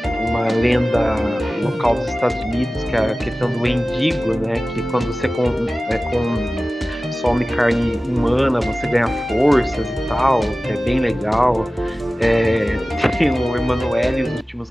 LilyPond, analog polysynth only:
\new Staff \with { instrumentName = "Analog polysynth" } { \time 4/4 \key c \dorian \tempo 4 = 133 <d' f' bes'>16 r16 <d' f' bes'>16 r16 <d' f' bes'>16 r16 <d' f' bes'>16 r16 <d' f' bes'>16 r16 <d' f' bes'>16 r16 <d' f' bes'>16 r16 <d' f' c''>16 r16 | <c' ees' g'>16 r16 <c' ees' g'>16 r16 <c' ees' g'>16 r16 <c' ees' g'>16 r16 <c' ees' a'>16 r16 <c' ees' g'>16 r16 <c' ees' g'>16 r16 <c' ees' g'>16 r16 | <c' f' a'>16 r16 <c' f' a'>16 r16 <c' f' a'>16 r16 <c' f' a'>16 r16 <c' f' a'>16 r16 <c' f' a'>16 r16 <c' f' a'>16 r16 <c' f' g'>16 r16 | <ees' g' bes'>16 r16 <ees' g' bes'>16 r16 <ees' g' bes'>16 r16 <ees' g' bes'>16 r16 <ees' g' bes'>16 r16 <ees' g' a'>16 r16 <ees' g' c''>16 r16 <ees' g' bes'>16 r16 |
<d' f' bes'>16 r16 <d' f' bes'>16 r16 <d' f' c''>16 r16 <d' f' bes'>16 r16 <d' f' bes'>16 r16 <d' f' bes'>16 r16 <d' f' bes'>16 r16 <d' f' bes'>16 r16 | <ees' g' c''>16 r16 <ees' g' a'>16 r16 <ees' g' c''>16 r16 <ees' g' c''>16 r16 <ees' g' bes'>16 r16 <ees' g' d''>16 r16 <ees' g' c''>16 r16 <ees' g' c''>16 r16 | <f' a' c''>16 r16 <f' a' c''>16 r16 <f' a' c''>16 r16 <f' a' c''>16 r16 <f' a' c''>16 r16 <f' a' d''>16 r16 <f' a' c''>16 r16 <f' a' c''>16 r16 | <ees' g' bes'>16 r16 <ees' g' bes'>16 r16 <ees' g' bes'>16 r16 <ees' g' bes'>16 r16 <ees' g' bes'>16 r16 <ees' g' bes'>16 r16 <ees' g' a'>16 r16 <ees' g' a'>16 r16 | }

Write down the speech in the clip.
uma lenda local dos Estados Unidos, que é a questão do endigo, né? Que quando você com, é, consome carne humana, você ganha forças e tal, que é bem legal. É, tem o Emanuele e os Últimos